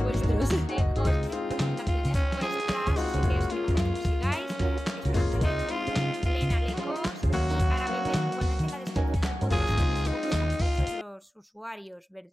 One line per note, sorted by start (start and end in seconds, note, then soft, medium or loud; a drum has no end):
0.00 0.93 A#3 medium
0.00 0.94 C#4 medium
0.00 0.94 D#4 medium
0.00 0.94 F#4 loud
0.14 0.21 G#1 medium
0.14 snare medium
0.14 closed hi-hat soft
0.23 0.36 G#1 medium
0.23 0.41 D#4 medium
0.23 0.41 F#4 medium
0.23 0.42 G#4 medium
0.23 0.42 C#5 medium
0.23 kick medium
0.23 closed hi-hat medium
0.41 0.48 G#1 medium
0.41 closed hi-hat soft
0.50 0.63 D#2 medium
0.50 snare loud
0.50 clap medium
0.50 closed hi-hat medium
0.68 0.78 D#4 medium
0.68 0.78 F#4 medium
0.68 0.78 G#4 medium
0.68 0.78 C#5 medium
0.68 0.78 F#5 medium
0.68 closed hi-hat medium
0.78 0.91 F#1 loud
0.78 0.95 D#5 medium
0.78 kick medium
0.78 closed hi-hat medium
0.96 1.03 G#1 medium
0.96 1.05 D#4 medium
0.96 1.05 F#4 medium
0.96 1.06 G#4 medium
0.96 1.22 G#4 medium
0.96 1.06 C#5 medium
0.96 closed hi-hat medium
1.05 1.25 C#2 medium
1.05 1.30 G#3 medium
1.05 1.30 C4 medium
1.05 1.30 D#4 medium
1.05 1.27 D#4 loud
1.05 1.30 F4 medium
1.05 kick loud
1.05 closed hi-hat medium
1.05 shaker medium
1.23 closed hi-hat medium
1.23 shaker soft
1.29 2.29 G#3 medium
1.29 2.30 C4 medium
1.29 2.30 D#4 medium
1.29 1.35 E4 medium
1.29 closed hi-hat medium
1.33 2.30 F4 medium
1.33 1.88 F4 medium
1.50 1.60 C#4 medium
1.50 1.60 F4 medium
1.50 1.60 G#4 medium
1.50 1.60 C5 medium
1.50 muted fingered electric bass stroke soft
1.50 closed hi-hat medium
1.50 shaker soft
1.59 1.72 C#3 medium
1.59 snare loud
1.59 clap medium
1.59 closed hi-hat medium
1.59 shaker medium
1.77 closed hi-hat medium
1.77 shaker soft
1.87 2.13 F4 loud
1.87 muted fingered electric bass stroke soft
1.87 kick medium
1.87 closed hi-hat medium
1.87 shaker soft
2.05 2.12 C#3 medium
2.05 closed hi-hat soft
2.05 shaker soft
2.14 2.40 C#4 loud
2.14 kick loud
2.14 closed hi-hat medium
2.14 shaker medium
2.32 snare medium
2.32 closed hi-hat soft
2.32 shaker soft
2.41 2.60 C#4 medium
2.41 2.60 F4 medium
2.41 2.60 G#4 medium
2.41 2.98 G#4 loud
2.41 2.60 C5 medium
2.41 snare medium
2.41 closed hi-hat medium
2.59 closed hi-hat soft
2.59 shaker medium
2.68 muted fingered electric bass stroke soft
2.68 snare loud
2.68 clap loud
2.68 closed hi-hat medium
2.68 shaker medium
2.86 2.94 C#2 medium
2.86 2.96 C#4 medium
2.86 2.96 F4 medium
2.86 2.96 G#4 medium
2.86 2.96 C5 medium
2.86 kick medium
2.86 closed hi-hat medium
2.86 shaker soft
2.96 3.21 G#3 medium
2.96 3.21 C4 medium
2.96 3.21 D#4 medium
2.96 3.21 F4 medium
2.96 3.52 F#4 loud
2.96 open hi-hat medium
2.96 shaker medium
3.14 3.21 C#2 medium
3.14 3.23 C#4 medium
3.14 3.24 F4 medium
3.14 3.24 G#4 medium
3.14 3.24 C5 medium
3.14 closed hi-hat medium
3.14 shaker soft
3.23 3.42 F#1 loud
3.23 3.48 G#3 medium
3.23 3.48 A#3 medium
3.23 3.49 C#4 medium
3.23 3.49 F4 medium
3.23 kick loud
3.23 closed hi-hat medium
3.23 shaker medium
3.41 closed hi-hat medium
3.41 shaker soft
3.50 4.48 G#3 medium
3.50 4.48 A#3 medium
3.50 4.48 C#4 medium
3.50 3.73 F4 medium
3.50 4.49 F4 medium
3.50 closed hi-hat medium
3.68 3.78 C#4 medium
3.68 3.78 F4 medium
3.68 3.78 F#4 medium
3.68 3.78 A#4 medium
3.68 muted fingered electric bass stroke soft
3.68 kick loud
3.68 closed hi-hat medium
3.68 shaker soft
3.75 3.91 F#2 loud
3.75 3.80 E4 medium
3.75 4.35 F4 medium
3.75 snare loud
3.75 clap medium
3.75 closed hi-hat medium
3.75 shaker medium
3.95 closed hi-hat medium
3.95 shaker medium
4.05 muted fingered electric bass stroke soft
4.05 kick medium
4.05 closed hi-hat medium
4.05 shaker soft
4.23 4.30 F#2 medium
4.23 closed hi-hat medium
4.23 shaker medium
4.32 5.15 C#4 medium
4.32 closed hi-hat medium
4.32 shaker medium
4.50 snare medium
4.50 closed hi-hat medium
4.50 shaker soft
4.59 4.78 C#4 medium
4.59 4.78 F4 medium
4.59 4.78 F#4 medium
4.59 4.78 A#4 medium
4.59 kick medium
4.59 snare medium
4.59 closed hi-hat medium
4.78 closed hi-hat soft
4.78 shaker medium
4.87 snare loud
4.87 clap loud
4.87 closed hi-hat medium
4.87 shaker medium
5.05 5.12 C#2 medium
5.05 5.14 C#4 medium
5.05 5.14 F4 medium
5.05 5.14 F#4 medium
5.05 5.15 A#4 medium
5.05 closed hi-hat soft
5.05 shaker soft
5.14 5.27 F#1 loud
5.14 5.39 G#3 medium
5.14 5.39 A#3 medium
5.14 5.39 C#4 medium
5.14 5.40 F4 loud
5.14 kick loud
5.14 open hi-hat medium
5.14 shaker medium
5.32 5.42 G#1 medium
5.32 5.42 C#4 medium
5.32 5.42 F4 medium
5.32 5.42 F#4 medium
5.32 5.42 A#4 medium
5.32 closed hi-hat soft
5.32 shaker soft
5.41 5.61 C#2 loud
5.41 5.66 G#3 medium
5.41 5.67 C4 medium
5.41 5.67 D#4 medium
5.41 5.73 D#4 loud
5.41 5.67 F4 medium
5.41 kick loud
5.41 closed hi-hat medium
5.41 shaker medium
5.59 closed hi-hat medium
5.59 shaker soft
5.69 6.66 G#3 medium
5.69 6.66 C4 medium
5.69 6.66 D#4 medium
5.69 6.67 F4 medium
5.69 6.24 F4 loud
5.69 closed hi-hat medium
5.87 5.96 C#4 medium
5.87 5.96 F4 medium
5.87 5.96 G#4 medium
5.87 5.96 C5 medium
5.87 muted fingered electric bass stroke soft
5.87 closed hi-hat medium
5.87 shaker soft
5.96 6.09 C#3 loud
5.96 snare loud
5.96 clap medium
5.96 closed hi-hat medium
5.96 shaker medium
6.14 closed hi-hat medium
6.14 shaker medium
6.23 6.75 F4 loud
6.23 muted fingered electric bass stroke soft
6.23 kick medium
6.23 closed hi-hat medium
6.23 shaker soft
6.41 6.48 C#3 medium
6.41 closed hi-hat medium
6.41 shaker medium
6.50 kick loud
6.50 closed hi-hat medium
6.50 shaker medium
6.68 snare medium
6.68 closed hi-hat soft
6.68 shaker soft
6.74 6.80 F#4 medium
6.74 snare medium
6.74 closed hi-hat medium
6.78 6.96 C#4 medium
6.78 6.96 F4 medium
6.78 6.92 F4 medium
6.78 6.96 G#4 medium
6.78 6.96 C5 medium
6.91 6.99 D#4 medium
6.96 7.06 F4 medium
6.96 closed hi-hat soft
6.96 shaker medium
7.04 muted fingered electric bass stroke soft
7.04 snare loud
7.04 clap medium
7.04 closed hi-hat medium
7.04 shaker medium
7.23 7.30 C#2 loud
7.23 7.32 C#4 medium
7.23 7.33 F4 medium
7.23 7.33 G#4 medium
7.23 7.33 C5 medium
7.23 kick medium
7.23 closed hi-hat medium
7.23 shaker soft
7.32 7.71 D#2 loud
7.32 7.82 F#3 medium
7.32 7.82 A#3 medium
7.32 7.82 C#4 medium
7.32 9.20 F#4 loud
7.32 7.82 F5 medium
7.32 open hi-hat medium
7.32 shaker medium
7.50 7.60 C#4 medium
7.50 7.60 D#4 medium
7.50 7.60 F#4 medium
7.50 7.60 A#4 medium
7.50 closed hi-hat medium
7.50 shaker soft
7.60 kick loud
7.60 closed hi-hat medium
7.60 shaker medium
7.78 closed hi-hat medium
7.78 shaker soft
7.87 8.84 F#3 medium
7.87 8.84 A#3 medium
7.87 8.84 C#4 medium
7.87 8.85 F5 medium
7.87 closed hi-hat medium
8.05 8.14 C#4 medium
8.05 8.14 D#4 medium
8.05 8.14 F#4 medium
8.05 8.15 A#4 medium
8.05 muted fingered electric bass stroke medium
8.05 closed hi-hat medium
8.05 shaker soft
8.14 8.27 D#3 loud
8.14 snare loud
8.14 clap medium
8.14 closed hi-hat medium
8.14 shaker medium
8.32 closed hi-hat medium
8.32 shaker medium
8.41 muted fingered electric bass stroke soft
8.41 kick medium
8.41 open hi-hat medium
8.41 shaker soft
8.59 8.66 D#3 loud
8.59 closed hi-hat medium
8.59 shaker medium
8.68 closed hi-hat medium
8.68 shaker medium
8.87 snare medium
8.87 closed hi-hat soft
8.87 shaker medium
8.96 9.14 C#4 medium
8.96 9.14 D#4 medium
8.96 9.14 F#4 medium
8.96 9.14 A#4 medium
8.96 9.22 G#5 medium
8.96 kick loud
8.96 snare medium
8.96 closed hi-hat medium
9.14 kick loud
9.14 closed hi-hat soft
9.14 shaker medium
9.23 9.49 F#5 medium
9.23 snare loud
9.23 clap loud
9.23 closed hi-hat medium
9.23 shaker medium
9.41 9.48 G#2 medium
9.41 9.51 C#4 medium
9.41 9.51 D#4 medium
9.41 9.51 F#4 medium
9.41 9.51 A#4 medium
9.41 closed hi-hat soft
9.41 shaker soft
9.51 9.63 F#1 medium
9.51 9.75 F#3 medium
9.51 9.75 A#3 medium
9.51 9.76 C#4 medium
9.51 9.76 F4 loud
9.51 10.09 G#4 loud
9.51 9.76 F5 medium
9.51 kick medium
9.51 open hi-hat medium
9.51 shaker medium
9.68 9.76 G#1 medium
9.68 9.78 C#4 medium
9.68 9.78 D#4 medium
9.68 9.78 F#4 medium
9.68 9.78 A#4 medium
9.68 closed hi-hat medium
9.68 shaker soft
9.78 10.10 C#2 loud
9.78 10.75 G#3 medium
9.78 10.75 C4 medium
9.78 10.76 D#4 medium
9.78 10.76 F4 medium
9.78 kick loud
9.78 closed hi-hat medium
9.78 crash medium
9.78 tambourine medium
9.78 shaker medium
9.96 closed hi-hat medium
9.96 shaker soft
10.05 10.63 D#4 loud
10.05 closed hi-hat medium
10.05 tambourine medium
10.05 shaker soft
10.23 10.33 C#4 medium
10.23 10.33 D#4 medium
10.23 10.33 F4 medium
10.23 10.33 C5 medium
10.23 closed hi-hat medium
10.23 shaker soft
10.32 10.52 D#2 medium
10.32 snare loud
10.32 clap medium
10.32 closed hi-hat medium
10.32 tambourine medium
10.32 shaker medium
10.50 closed hi-hat medium
10.50 shaker medium
10.59 11.01 F4 loud
10.59 kick loud
10.59 open hi-hat medium
10.59 tambourine medium
10.78 10.85 C#2 medium
10.78 closed hi-hat medium
10.78 shaker medium
10.87 muted fingered electric bass stroke soft
10.87 closed hi-hat medium
10.87 shaker medium